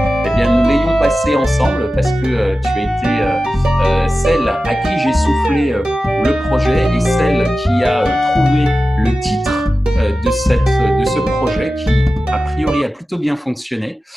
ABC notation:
X:1
M:4/4
L:1/16
Q:1/4=150
K:Dphr
V:1 name="Clarinet"
d2 =e2 e4 e4 c2 d2- | d2 z8 z2 ^f2 g2 | g2 b2 b4 z4 f2 g2 | g2 b2 b4 z4 d2 e2- |
e4 e2 c2 d2 e2 f2 ^f2- | ^f12 z4 | [K:Gm] z16 | z16 |]
V:2 name="Cuban tres"
C2 =E2 c2 E4 c4 A2 | D4 ^F2 A4 F4 D2- | D2 G2 d2 G4 d4 B2 | E4 G2 B4 G4 E2- |
E2 G2 e2 G4 e4 A2 | D4 ^F2 A4 F4 D2 | [K:Gm] z2 B4 c4 G4 c2 | C2 E4 A4 ^F4 d2 |]
V:3 name="Upright bass" clef=bass
A,,,3 G,,,8 z =E,,2 C,,2 | D,,3 C,,8 z A,,,2 A,,,2 | G,,,3 F,,,8 z D,,2 B,,,2 | E,,3 D,,8 z B,,,2 D,,2 |
C,,3 B,,,8 z G,,2 G,,2 | D,,3 C,,8 z A,,,2 D,,2 | [K:Gm] G,,,3 D,,3 B,,,2 C,, C,,4- C,, B,,,2 | A,,,3 E,,3 C,,2 D,, D,,4- D,, D,,2 |]